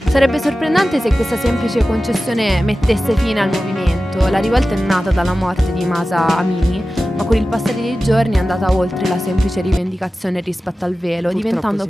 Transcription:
0.06 upright bass D#2, grand piano D#3 F#3 A#3 F#4, kick, closed hi-hat
0.29 tenor saxophone A#3
0.42 tenor saxophone A#3, closed hi-hat
0.63 grand piano D#3 F#3 A#3 F#4
0.77 tenor saxophone C#4, snare, closed hi-hat
0.98 tenor saxophone A#3
1.11 upright bass D#2, tenor saxophone C#4, kick, open hi-hat
1.46 upright bass F2, grand piano C#3 G#3 F4 C5, closed hi-hat
1.80 upright bass D#2, grand piano C#3 G#3 C4 F4, tenor saxophone D#4, kick, closed hi-hat
2.14 snare, closed hi-hat
2.49 upright bass C#2, closed hi-hat
2.82 upright bass F#2, grand piano C#3 F#3 G#3 F#4, kick, closed hi-hat
3.04 tenor saxophone C#4
3.17 tenor saxophone C#4, kick, closed hi-hat
3.40 grand piano C#3 F#3 G#3 F#4
3.52 tenor saxophone D#4, snare, closed hi-hat
3.75 tenor saxophone C#4
3.86 upright bass F#2, tenor saxophone C#4, kick, closed hi-hat
4.21 upright bass A#1, grand piano D3 G#3 A#3 F4, kick, closed hi-hat
4.44 closed hi-hat
4.56 upright bass A#1, tenor saxophone D4, kick, closed hi-hat
4.77 closed hi-hat
4.90 snare, closed hi-hat
5.11 kick, snare
5.25 upright bass G#1, closed hi-hat
5.57 upright bass D#2, grand piano D#3 F#3 A#3 F#4, kick, closed hi-hat
5.81 closed hi-hat
5.95 closed hi-hat
6.15 grand piano D#3 F#3 A#3 F#4
6.29 snare, closed hi-hat
6.62 upright bass D#2, kick, closed hi-hat
6.97 upright bass F2, grand piano C#3 G#3 C4 F4, closed hi-hat
7.19 closed hi-hat
7.32 upright bass D#2, grand piano C#3 G#3 C4 F4, kick, closed hi-hat
7.53 closed hi-hat
7.66 snare, closed hi-hat
8.01 upright bass C#2, closed hi-hat
8.34 upright bass F#2, grand piano C#3 F#3 G#3 F#4, kick, closed hi-hat
8.69 kick, closed hi-hat
8.92 grand piano C#3 F#3 G#3 F#4
9.05 snare, closed hi-hat
9.38 upright bass F#2, kick, closed hi-hat
9.72 upright bass A#1, grand piano D3 G#3 A#3 F4, kick, closed hi-hat

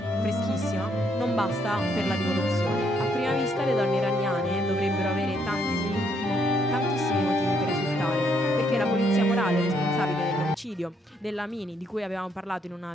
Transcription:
0.02 cello G2, viola G3, violin E5
0.18 viola A3
0.32 viola A#3
0.48 viola C4
0.61 viola D4, violin D5
0.76 viola E4
0.91 cello A2, violin C5
1.21 cello A#2
1.49 cello C3, violin D5
1.78 cello F2, viola D4, violin D5 F5
1.93 viola C4
2.08 cello G2, viola A#3
2.23 viola C4
2.37 cello G#2, viola D4, violin C5
2.53 viola F4
2.66 cello A#2, violin G#4 G#5
2.81 violin G5
2.95 cello C3, violin F5
3.10 violin G#5
3.24 cello D3, violin A#4 G5
3.39 violin F5
3.55 cello C3, viola G4, violin C5 G5
4.00 viola G#4
4.16 viola G4
4.31 viola F4
4.45 cello G2, viola G4, violin D5 G5
4.91 viola D#4
5.06 viola D4
5.21 viola C4
5.34 cello D#2, viola D#4, violin G4 C6
5.50 viola D4
5.65 cello F2, viola C4
5.80 viola G#3
5.94 cello G2, viola A#3, violin A#5
6.10 viola C4
6.23 cello B2, viola D4, violin G5
6.69 viola D#4
6.81 viola F4, violin G#5
6.97 viola D#4
7.10 cello G2, viola D4, violin G5
7.41 cello B2
7.55 viola D#4
7.68 cello D3, viola F4, violin F5
7.84 viola D4
7.97 cello C3, viola D#4, violin C5 D#5
8.43 viola D4
8.58 viola C4
8.71 viola A#3
8.84 cello G3, violin A#4 G5
8.99 violin F5
9.14 violin D#5
9.29 violin D5
9.44 cello F3, violin D#5
9.59 violin F5
9.72 cello D3, violin A4 F#5
10.16 violin G5
10.31 cello D#3, violin A5
10.45 violin G5

